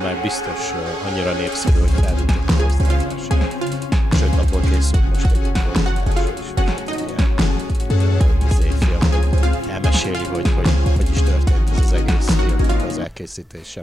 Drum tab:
CC |--------------------------------|x-------------------------------|--------------------------------|--------------------------------|
HH |----------------------------xxxx|x---x-xxx-x-x---x---x-xxx-x-x---|x---x-xxx-x-x---x---x-xxx-x-x---|x---x-xxx-x-x---x---x-xxx-x-x---|
SD |--------------------------------|------------o---o---------------|--o---------o---o---------------|------------o---o---------------|
BD |--------------------------------|o-----o-----o-------------------|------------o---------o---------|o-----o-----o-------------------|

CC |--------------------------------|--------------------------------|--------------------------------|--------------------------------|
HH |x---x-xxx-x-x---x---x-xxx-x-x---|x---x-xxx-x-x---x---x-xxx-x-x---|x---x-xxx-x-x---x---x-xxx-x-x---|x---x-xxx-x-x---x---x-xxx-x-x---|
SD |--o---------o---o---------------|------------o---o---------------|--o---------o---o---------------|------------o---o---------------|
BD |------------o---------o---------|o-----o-----o-------------------|------------o---------o---------|o-----o-----o-------------------|